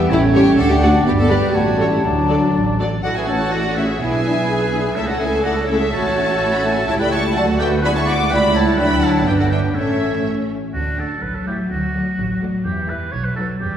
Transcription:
Already playing: cello section B3, bassoon B3, oboe E5, flute G5
0.09 double bass section A1, french horn section G3 C#4, bassoon A3, cello section C#4, violin section E4, oboe C#5
0.34 viola section A3 G4, violin section G4 C#5
0.57 double bass section D2, french horn section A3 D4, cello section D4, violin section A4, oboe D5, flute F#5
0.70 violin section G4
0.82 viola section A3 F#4, violin section F#4 D5
1.06 double bass section G1, bassoon G3, cello section B3, french horn section B3 D4, violin section G4, flute B5
1.19 violin section A4
1.30 viola section G3 B4, violin section G4 D5
1.53 double bass section A1, french horn section G3 C#4, cello section A3, violin section F#4, oboe C#5, flute A5
1.78 viola section G3 A4, violin section C#5
1.91 violin section E4
2.03 double bass section D2, french horn section F#3 D4, cello section F#3, bassoon F#3, violin section D4, oboe D5
2.29 viola section F#3 A4, violin section D5
2.55 double bass section A1
2.79 viola section F#3 A4, violin section D5
3.04 double bass section A1, viola section A3 E4, cello section F#4, oboe F#4, flute A4, violin section D5 F#5
3.17 viola section C#4 A4, oboe G#4, flute B4, violin section E5 G#5
3.28 french horn section E3 C#4, viola section A3 E4, oboe A4, flute C#5, violin section F#5 A5
3.40 viola section C#4 A4
3.52 viola section A3 E4, oboe F#4, flute A4, violin section D5 F#5
3.64 viola section C#4 A4
3.75 french horn section E3 C#4, viola section A3 E4, oboe E4, flute G#4, violin section C#5 E5
3.89 viola section C#4 A4
3.99 double bass section B1, viola section B3 E4, cello section E4, oboe G#4, flute B4, violin section E5 G#5
4.12 viola section D4 G#4
4.24 french horn section E3 D4, viola section B3 E4
4.37 viola section D4 G#4
4.48 viola section B3 E4, cello section G#4
4.61 viola section D4 G#4
4.73 french horn section E3 D4, viola section B3 E4
4.86 viola section D4 G#4
4.95 double bass section C#2, viola section A3 E4, oboe E4, cello section A4, flute A4, violin section C#5 E5
5.06 viola section C#4 A4, oboe F#4, flute A4, violin section D5 F#5
5.18 french horn section A3 C#4, viola section A3 E4, oboe G#4, flute B4, violin section E5 G#5
5.33 viola section C#4 A4
5.43 viola section A3 E4, oboe F#4, flute A4, violin section D5 F#5
5.58 viola section C#4 A4
5.67 french horn section A3 C#4, viola section A3 E4, oboe E4, flute G#4, violin section C#5 E5
5.82 viola section C#4 A4
5.93 double bass section A1, viola section A3 E4, cello section F#4, oboe A4, flute C#5, violin section E5 A5
6.06 viola section C#4 A4
6.17 french horn section A3 C#4, viola section A3 E4
6.30 viola section C#4 A4
6.42 viola section A3 E4
6.54 viola section C#4 A4, violin section B5
6.63 french horn section A3 C#4, viola section A3 E4, violin section A5
6.71 violin section G#5
6.77 viola section C#4 A4, violin section A5
6.87 double bass section C#2, viola section G3 G4, french horn section A3 G4, cello section E4, oboe A4, flute C#5, violin section E5 A5
7.00 viola section A3 A4, oboe B4, flute D5, violin section G5 B5
7.11 viola section G3 G4, oboe C#5, flute E5, violin section A5 C#6
7.25 viola section A3 A4
7.34 double bass section D2, viola section F#3 F#4, cello section F#4, french horn section F#4, oboe A4, flute D5, violin section F#5 A5
7.47 viola section A3 A4
7.59 viola section F#3 F#4, oboe G4, flute B4, violin section E5 G5
7.71 viola section A3 A4
7.82 french horn section G#3 E4, viola section B3 E4, cello section F#4, oboe B4, flute D5, violin section G#5 B5
7.94 viola section G#3 D4, oboe C#5, flute E5, violin section A5 C#6
8.05 viola section B3 E4, oboe D5, flute F#5, violin section B5
8.10 violin section D6
8.19 viola section G#3 D4
8.29 double bass section C#2, french horn section G3, viola section A3 E4, cello section E4, oboe B4, flute D5, violin section G5 B5
8.42 viola section G3 C#4
8.53 viola section A3 E4, oboe A4, flute C#5, violin section F#5 A5
8.66 viola section G3 C#4
8.76 double bass section D2, french horn section F#3 D4, viola section F#3 D4, oboe B4, flute D5, violin section G5 B5
9.02 oboe A4, flute C#5, violin section F#5 A5
9.24 double bass section G1, french horn section B3, viola section B3 D4, cello section D4, oboe G4, flute B4, violin section D5 G5
9.38 oboe F#4, flute A4, violin section D5 F#5
9.51 oboe G4, flute B4, violin section E5 G5
9.74 double bass section A1, viola section A3 C#4, french horn section A3 C#4, cello section C#4, oboe E4, flute A4, violin section C#5 E5
10.74 double bass section D2, cello section D4, oboe F#4
10.99 viola section A3, violin section F#4 D5, oboe A4
11.22 double bass section A1, cello section F#3, oboe B4
11.35 oboe A4
11.47 viola section A3, violin section E4 C#5, oboe G4
11.70 double bass section D2, oboe F#4
11.95 viola section A3, violin section F#4 D5
12.19 double bass section A1
12.42 viola section A3, violin section F#4 D5
12.65 double bass section E2, cello section E3, oboe G4
12.89 viola section G3, violin section E4 B4, oboe B4
13.12 double bass section B1, cello section F#3, oboe C#5
13.25 oboe B4
13.36 viola section F#3, violin section D#4 B4, oboe A4
13.60 double bass section E2, cello section G3, oboe G4

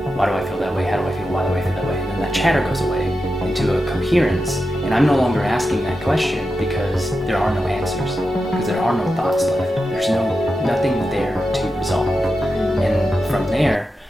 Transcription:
Already playing: analog synth bass F#1, synth texture A3 C#5, string machine F#4 A4
0.06 synth arpeggio sound C#3
0.42 synth arpeggio sound F#2
0.59 synth arpeggio sound F#2
0.77 synth arpeggio sound F#2
0.95 synth arpeggio sound C#3
1.30 synth arpeggio sound F#2
1.47 synth arpeggio sound F#2
1.65 synth arpeggio sound F#2
1.83 synth arpeggio sound C#3
2.18 synth arpeggio sound F#2
2.36 synth arpeggio sound F#2
2.53 synth arpeggio sound F#2
2.71 synth arpeggio sound C#3
3.06 synth arpeggio sound F#2
3.24 synth arpeggio sound F#2
3.41 synth arpeggio sound F#2
3.59 synth arpeggio sound C#3
3.95 synth arpeggio sound F#2
4.12 synth arpeggio sound F#2
4.30 synth arpeggio sound F#2
4.48 synth arpeggio sound C#3
4.83 synth arpeggio sound F#2
5.01 synth arpeggio sound F#2
5.18 synth arpeggio sound F#2
5.35 synth arpeggio sound C#3
5.71 synth arpeggio sound F#2
5.88 synth arpeggio sound F#2
6.06 synth arpeggio sound F#2
6.24 synth arpeggio sound C#3
6.59 synth arpeggio sound F#2
6.76 synth arpeggio sound F#2
6.94 synth arpeggio sound F#2
7.12 synth arpeggio sound C#3
7.47 synth arpeggio sound F#2
7.65 synth arpeggio sound F#2
7.82 synth arpeggio sound F#2
8.00 synth arpeggio sound C#3
8.17 synth arpeggio sound F#2
8.35 synth arpeggio sound F#3
8.53 synth arpeggio sound F#3
8.70 synth arpeggio sound F#3
8.88 synth arpeggio sound C#3
9.06 synth arpeggio sound E3
9.23 analog synth bass F#1, synth arpeggio sound F#2, string machine A4, soft synth lead C#5, vibraphone C#5, synth texture E5
9.41 synth arpeggio sound F#2, vibraphone A4
9.59 synth arpeggio sound F#2, vibraphone G#4
9.77 synth arpeggio sound C#3, vibraphone F#4
9.94 vibraphone C#5, soft synth lead E5
10.12 synth arpeggio sound F#2, vibraphone A4
10.30 synth arpeggio sound F#2, vibraphone G#4
10.47 synth arpeggio sound F#2, vibraphone F#4
10.65 synth arpeggio sound C#3, vibraphone C#5, soft synth lead G#5
10.83 vibraphone A4
11.00 synth arpeggio sound F#2, vibraphone G#4
11.18 synth arpeggio sound F#2, vibraphone F#4, soft synth lead F#5
11.35 synth arpeggio sound F#2, vibraphone C#5
11.53 synth arpeggio sound C#3, vibraphone A4
11.71 vibraphone G#4
11.88 synth arpeggio sound F#2, vibraphone F#4
12.06 synth arpeggio sound F#2, vibraphone C#5, soft synth lead E5
12.24 synth arpeggio sound F#2, vibraphone A4
12.41 synth arpeggio sound C#3, vibraphone G#4
12.59 vibraphone F#4
12.77 synth arpeggio sound F#2, vibraphone C#5, soft synth lead D5
12.94 synth arpeggio sound F#2, vibraphone A4
13.12 synth arpeggio sound F#2, vibraphone G#4
13.30 synth arpeggio sound C#3, vibraphone F#4
13.47 vibraphone C#5, soft synth lead C#5
13.65 synth arpeggio sound F#2, vibraphone A4

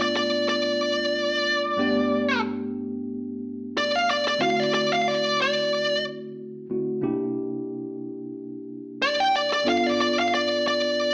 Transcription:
Already playing: tine electric piano G2 A3 B3 D4 F4
0.02 lead electric guitar D5
0.17 lead electric guitar D5
0.49 lead electric guitar D5
1.77 tine electric piano G2 A3 B3 D4 G4
3.78 lead electric guitar D5
3.96 lead electric guitar F5
4.11 lead electric guitar D5
4.28 lead electric guitar D5
4.38 tine electric piano D3 A3 C4 E4 F#4, lead electric guitar F5
4.60 lead electric guitar D5
4.74 lead electric guitar D5
4.93 lead electric guitar F5
5.08 lead electric guitar D5
5.42 lead electric guitar D5
6.70 tine electric piano D3 A3 C4 E4 F#4
7.01 tine electric piano C3 A#3 D4 E4 G4
9.02 lead electric guitar D5
9.20 lead electric guitar G5
9.36 lead electric guitar D5
9.53 lead electric guitar D5
9.64 tine electric piano G2 B3 D4 F4 A4
9.69 lead electric guitar F5
9.86 lead electric guitar D5
10.01 lead electric guitar D5
10.19 lead electric guitar F5
10.35 lead electric guitar D5
10.68 lead electric guitar D5

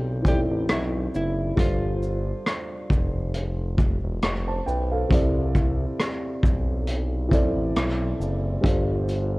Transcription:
Already playing: analog synth bass B1, upright piano C3 C4 E4 A4 D5, hollow-body jazz guitar G4
0.23 upright piano E3 C4 D#4, kick, closed hi-hat, shaker
0.27 hollow-body jazz guitar G4, upright piano A4 D5
0.31 upright piano E4
0.51 analog synth bass A1
0.69 analog synth bass B1, hollow-body jazz guitar E4, cross-stick, closed hi-hat
1.15 analog synth bass F#1, hollow-body jazz guitar E4, shaker
1.56 analog synth bass G1, upright piano G3 D4 F4 A4, kick, closed hi-hat
1.60 hollow-body jazz guitar F4, upright piano C5
2.03 shaker
2.46 cross-stick, closed hi-hat
2.90 analog synth bass F1, kick, shaker
3.34 closed hi-hat
3.78 kick, shaker
4.03 analog synth bass E1
4.22 analog synth bass F1, cross-stick, closed hi-hat
4.48 upright piano C5 A5
4.66 analog synth bass B1, upright piano B4 G5, shaker
4.91 upright piano A4 F5
5.08 analog synth bass C2, upright piano C3 C4 E4, kick, closed hi-hat
5.13 upright piano A4 D5
5.55 kick, shaker
6.00 cross-stick, closed hi-hat
6.43 analog synth bass B1, kick, shaker
6.87 closed hi-hat
7.29 upright piano E3 C4 E4, kick
7.33 upright piano A4 D5, closed hi-hat, shaker
7.56 analog synth bass A1
7.76 analog synth bass B1, cross-stick, closed hi-hat
8.20 analog synth bass F#1, shaker
8.61 analog synth bass G1, upright piano G3 D4 F4, kick
8.65 upright piano A4 C5, closed hi-hat
9.08 closed hi-hat, shaker

